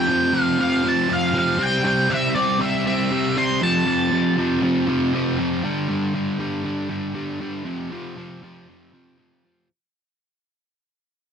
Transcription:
Already playing: lead electric guitar G5
0.08 overdriven electric guitar F2 C3 F3
0.33 overdriven electric guitar F2 C3 F3
0.43 lead electric guitar F5
0.59 overdriven electric guitar F2 C3 F3, lead electric guitar F5
0.84 overdriven electric guitar F2 C3 F3
0.89 lead electric guitar A5
1.09 overdriven electric guitar F2 C3 F3
1.13 lead electric guitar F5
1.33 overdriven electric guitar F2 C3 F3
1.38 lead electric guitar F5
1.58 overdriven electric guitar C3 G3 C4
1.63 lead electric guitar G5
1.84 overdriven electric guitar C3 G3 C4, lead electric guitar G5
2.09 overdriven electric guitar C3 G3 C4, lead electric guitar E5
2.34 overdriven electric guitar C3 G3 C4, lead electric guitar D5
2.59 overdriven electric guitar C3 G3 C4, lead electric guitar E5
2.86 overdriven electric guitar C3 G3 C4, lead electric guitar E5
3.11 overdriven electric guitar C3 G3 C4
3.36 overdriven electric guitar C3 G3 C4, lead electric guitar C6
3.61 overdriven electric guitar F2 C3 F3, lead electric guitar A5
3.86 overdriven electric guitar F2 C3 F3
4.11 overdriven electric guitar F2 C3 F3
4.37 overdriven electric guitar F2 C3 F3
4.62 overdriven electric guitar F2 C3 F3
4.87 overdriven electric guitar F2 C3 F3
5.13 overdriven electric guitar F2 C3 F3
5.38 overdriven electric guitar F2 C3 F3
5.64 overdriven electric guitar G2 D3 G3
5.89 overdriven electric guitar G2 D3 G3
6.14 overdriven electric guitar G2 D3 G3
6.39 overdriven electric guitar G2 D3 G3
6.64 overdriven electric guitar G2 D3 G3
6.90 overdriven electric guitar G2 D3 G3
7.14 overdriven electric guitar G2 D3 G3
7.40 overdriven electric guitar G2 D3 G3
7.64 overdriven electric guitar F2 C3 F3
7.91 overdriven electric guitar F2 C3 F3
8.16 overdriven electric guitar F2 C3 F3
8.42 overdriven electric guitar F2 C3 F3
8.68 overdriven electric guitar F2 C3 F3
8.92 overdriven electric guitar F2 C3 F3
9.17 overdriven electric guitar F2 C3 F3
9.44 overdriven electric guitar F2 C3 F3

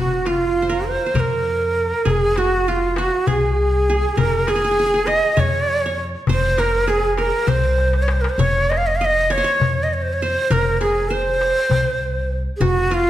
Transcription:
Already playing: upright bass F1, ney F#4, qanun F#4
0.25 qanun F4, ney F4, darbuka tek
0.62 qanun C5
0.69 qanun A#4
0.89 ney C5
1.06 qanun C5
1.14 upright bass F2, qanun A#4, darbuka dum
1.20 ney A#4
1.46 darbuka ka
1.76 darbuka ka
2.05 upright bass F1, qanun G#4, darbuka dum
2.10 ney G#4
2.36 qanun F#4, ney F#4, darbuka tek
2.65 ney F4, qanun F4, darbuka ka
2.96 qanun F#4, ney F#4, darbuka tek
3.27 upright bass C2, ney G#4, qanun G#4, darbuka dum
3.58 darbuka ka
3.88 qanun G#4, darbuka ka
4.16 upright bass F1, ney A#4, qanun A#4, darbuka dum
4.47 qanun G#4, ney G#4, darbuka tek
4.56 qanun G#4
4.64 qanun G#4
4.71 qanun G#4
4.78 qanun G#4, darbuka ka
4.86 qanun G#4
4.94 qanun G#4
5.07 ney D#5, qanun D#5, darbuka tek
5.37 upright bass F2, qanun C#5, ney C#5, darbuka dum
5.68 darbuka ka
5.86 qanun C#5
5.98 darbuka ka
6.27 upright bass F1, qanun C5, ney C5, darbuka dum
6.58 qanun A#4, ney A#4, darbuka tek
6.87 qanun G#4, ney G#4, darbuka ka
7.18 ney A#4, qanun A#4, darbuka tek
7.47 upright bass C2, qanun C5, ney C5, darbuka dum
7.78 darbuka tek
7.93 darbuka ka
8.02 ney C#5
8.08 ney C5, darbuka tek
8.21 ney A#4, darbuka ka
8.29 ney C5
8.38 upright bass F1, qanun C#5, ney C#5, darbuka dum
8.70 ney D#5, darbuka tek
8.77 ney F5
8.87 ney D#5
8.96 ney F5
9.01 qanun D#5, darbuka ka
9.05 ney D#5
9.30 qanun C#5, ney C#5, darbuka tek
9.37 qanun C5
9.44 qanun C#5
9.60 upright bass F2, darbuka dum
9.83 ney D#5
9.92 ney C#5, darbuka ka
10.02 ney C5
10.13 ney C#5
10.21 ney C5, qanun C5, darbuka ka
10.50 upright bass F1, qanun A#4, ney A#4, darbuka dum
10.81 qanun G#4, ney G#4, darbuka tek
11.10 qanun C5, ney C5
11.41 darbuka tek
11.70 upright bass C2, darbuka dum
12.01 darbuka ka
12.31 darbuka ka
12.56 upright bass F1, ney G#4
12.61 qanun F#4, ney F#4, darbuka dum
12.91 qanun F4, ney F4, darbuka tek

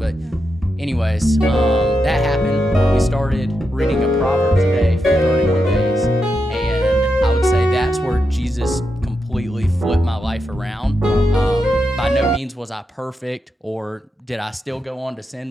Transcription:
0.03 upright bass D#2
0.32 upright bass E2
0.62 upright bass F#2
0.91 upright bass E2
1.21 upright bass D2
1.41 saxophone section A#3 D4 F#4 C#5
1.51 upright bass C#2, saxophone section A#3 F4 G#4 C5
1.81 upright bass C2
2.10 upright bass A#1, saxophone section A#3 F4 G#4 C#5
2.41 upright bass G#1
2.72 upright bass F#1, saxophone section C#4 F#4 A#4 D#5
3.01 upright bass A#1
3.31 upright bass G#1
3.61 upright bass C2
3.80 saxophone section F#3 C4 D#4 A#4
3.91 upright bass C#2, saxophone section F3 A#3 C#4 G#4
4.20 upright bass F2, saxophone section A#3 F4 G#4 C5
4.51 upright bass F#2
4.56 saxophone section G#3 D4 F#4 A#4
4.81 upright bass E2
5.01 saxophone section G#3 D4 C#5, muted upright bass stroke
5.06 saxophone section F#4
5.11 upright bass D#2
5.16 saxophone section A#3 D#4 F#4 C5
5.43 upright bass F#2, saxophone section F#3 C#4 D#4 A#4
5.64 saxophone section G#3 D4 F4 B4
5.73 upright bass G#2, saxophone section A#3 D#4 F#4 C5
6.03 upright bass A#2
6.23 saxophone section G#4
6.33 upright bass C#2
6.53 saxophone section A#4
6.62 upright bass A#1
6.82 saxophone section C5
6.92 upright bass C2
7.21 upright bass C#2, saxophone section A#4
7.43 saxophone section F#4
7.52 upright bass F2
7.81 upright bass D#2
8.12 upright bass C#2
8.42 upright bass C2
8.61 grand piano F3 A#3 C4 C#4 G#4
8.72 upright bass A#1
9.02 upright bass A#2
9.32 upright bass G#2
9.63 upright bass F2
9.81 grand piano F#3 B3 D4 E4 G#4
9.93 upright bass E2
10.22 upright bass D2
10.52 upright bass B1
10.73 muted upright bass stroke
10.83 upright bass G#1
11.02 grand piano F#3 A#3 C#4 F4 G#4, saxophone section G#4
11.14 upright bass F#1
11.35 saxophone section A#4
11.43 upright bass A#1
11.64 saxophone section C5
11.73 upright bass C2
12.03 upright bass C#2, saxophone section C#5
12.21 grand piano F#3 C#4 D#4 F4 A#4, saxophone section F5
12.33 upright bass D#2

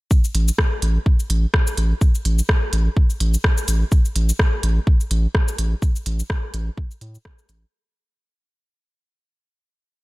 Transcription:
0.11 kick, cabasa
0.24 cabasa
0.35 sub bass A1, closed hi-hat
0.48 cabasa
0.58 kick, cross-stick
0.82 sub bass A1, closed hi-hat
1.06 kick
1.20 cabasa
1.30 sub bass A1, closed hi-hat
1.54 kick, cross-stick
1.67 cabasa
1.77 sub bass A1, closed hi-hat
2.01 kick, cabasa
2.15 cabasa
2.25 sub bass A1, closed hi-hat
2.39 cabasa
2.49 kick, cross-stick
2.73 sub bass A1, closed hi-hat
2.97 kick
3.10 cabasa
3.20 sub bass A1, closed hi-hat
3.34 cabasa
3.44 kick, cross-stick
3.58 cabasa
3.68 sub bass A1, closed hi-hat, cabasa
3.92 kick, cabasa
4.05 cabasa
4.16 sub bass A1, closed hi-hat
4.29 cabasa
4.39 kick, cross-stick
4.63 sub bass A1, closed hi-hat
4.87 kick
5.00 cabasa
5.11 sub bass A1, closed hi-hat
5.35 kick, cross-stick
5.48 cabasa
5.58 sub bass A1, closed hi-hat
5.82 kick, cabasa
5.96 cabasa
6.06 sub bass A1, closed hi-hat
6.20 cabasa
6.30 kick, cross-stick
6.54 sub bass A1, closed hi-hat
6.78 kick
6.91 cabasa
7.01 sub bass A2, closed hi-hat
7.15 cabasa
7.25 kick, cross-stick
7.39 cabasa
7.49 sub bass A1, closed hi-hat, cabasa

